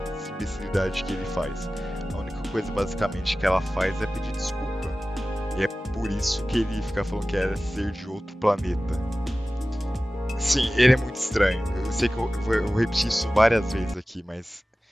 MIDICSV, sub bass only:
0, 0, Header, 1, 2, 480
1, 0, Start_track
1, 0, Key_signature, -5, "minor"
1, 0, Tempo, 681818
1, 280, Time_signature, 4, 2, 24, 8
1, 9812, End_track
2, 0, Start_track
2, 0, Title_t, "Sub bass"
2, 0, Program_c, 0, 38
2, 0, Note_on_c, 0, 27, 92
2, 91, Note_off_c, 0, 27, 0
2, 279, Note_on_c, 0, 27, 90
2, 1532, Note_off_c, 0, 27, 0
2, 1617, Note_on_c, 0, 30, 87
2, 1751, Note_off_c, 0, 30, 0
2, 1858, Note_on_c, 0, 27, 88
2, 2136, Note_off_c, 0, 27, 0
2, 2197, Note_on_c, 0, 32, 99
2, 3931, Note_off_c, 0, 32, 0
2, 4118, Note_on_c, 0, 32, 102
2, 5456, Note_on_c, 0, 39, 81
2, 5466, Note_off_c, 0, 32, 0
2, 5559, Note_off_c, 0, 39, 0
2, 6040, Note_on_c, 0, 34, 99
2, 7772, Note_off_c, 0, 34, 0
2, 7961, Note_on_c, 0, 34, 99
2, 9212, Note_off_c, 0, 34, 0
2, 9299, Note_on_c, 0, 37, 92
2, 9431, Note_off_c, 0, 37, 0
2, 9540, Note_on_c, 0, 34, 84
2, 9812, Note_off_c, 0, 34, 0
2, 9812, End_track
0, 0, End_of_file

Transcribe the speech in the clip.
imbecilidade que ele faz. A única coisa basicamente que ela faz é pedir desculpa. E é por isso que ele fica falando que é ser de outro planeta. Sim, ele é muito estranho. Eu sei que eu vou, eu vou repetir isso várias vezes aqui, mas